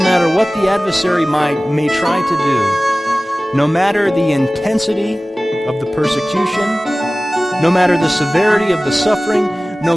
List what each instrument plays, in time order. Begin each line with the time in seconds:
Already playing: steel-string acoustic guitar A4
0.03 steel-string acoustic guitar A2 C#4, harmonica G5
0.38 steel-string acoustic guitar A4, harmonica E5
0.55 steel-string acoustic guitar E3, harmonica D#5
0.86 harmonica E5
0.91 steel-string acoustic guitar E4
1.03 steel-string acoustic guitar A2, harmonica D#5
1.40 steel-string acoustic guitar A4
1.56 steel-string acoustic guitar E3
1.88 steel-string acoustic guitar E4, harmonica E5
2.05 steel-string acoustic guitar A2 C#4, harmonica C#5
2.39 steel-string acoustic guitar A4
2.56 steel-string acoustic guitar E3
2.89 steel-string acoustic guitar E4
3.06 steel-string acoustic guitar A2
3.39 steel-string acoustic guitar A4
3.55 steel-string acoustic guitar E3
3.90 steel-string acoustic guitar E4
4.05 steel-string acoustic guitar A2 C#4
4.39 steel-string acoustic guitar A4
4.54 steel-string acoustic guitar E3
4.89 steel-string acoustic guitar E4
5.03 steel-string acoustic guitar A2
5.37 steel-string acoustic guitar A4
5.52 steel-string acoustic guitar E3
5.86 steel-string acoustic guitar E4
6.03 steel-string acoustic guitar D3 A3, harmonica D5
6.35 steel-string acoustic guitar F#4, harmonica C5
6.52 steel-string acoustic guitar F#3, harmonica E5
6.85 steel-string acoustic guitar D4, harmonica F#5
7.02 steel-string acoustic guitar A2, harmonica A5
7.35 steel-string acoustic guitar F#4, harmonica F#5
7.51 steel-string acoustic guitar F#3, harmonica A5
7.86 steel-string acoustic guitar D4
8.00 steel-string acoustic guitar D3 A3, harmonica F#5
8.34 steel-string acoustic guitar F#4, harmonica A5
8.50 steel-string acoustic guitar F#3, harmonica E5
8.83 steel-string acoustic guitar D4, harmonica F#5
9.00 steel-string acoustic guitar A2, harmonica F#5
9.34 steel-string acoustic guitar F#4
9.50 steel-string acoustic guitar F#3
9.83 steel-string acoustic guitar D4, harmonica A5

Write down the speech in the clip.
matter what the adversary might, may try to do, no matter the intensity of the persecution, no matter the severity of the suffering, no